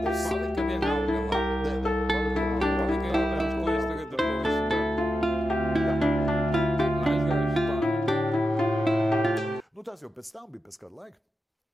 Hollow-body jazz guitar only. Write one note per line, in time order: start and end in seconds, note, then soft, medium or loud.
0.00 0.31 F4 medium
0.31 0.84 G4 medium
0.82 1.30 A4 medium
1.32 2.09 A#4 loud
2.10 2.63 A4 medium
2.61 3.14 G4 medium
3.14 3.39 E4 medium
3.40 3.95 E4 medium
4.19 4.44 C5 loud
4.45 4.69 A4 medium
4.71 5.25 A4 medium
5.23 5.75 F4 medium
5.75 6.02 E4 medium
6.01 6.55 D4 medium
6.54 6.79 F4 medium
6.80 6.87 G4 medium
7.06 7.53 D4 medium
7.56 8.08 F4 medium
8.08 8.86 G4 medium
8.87 9.24 E4 medium
9.25 9.37 F4 medium
9.37 9.60 G4 medium